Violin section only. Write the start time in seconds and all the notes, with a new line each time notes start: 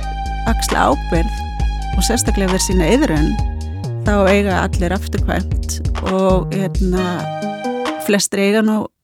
0.03 G5
0.92 G#5
1.60 G#5
1.82 G5
2.27 G#5
2.49 A#5
3.17 G#5
6.97 D#5
7.20 G5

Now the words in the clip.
axla ábyrð og sérstaklega ef þeir sína yðrun þá eiga allir afturkvæmt og hérna flestir eiga nú,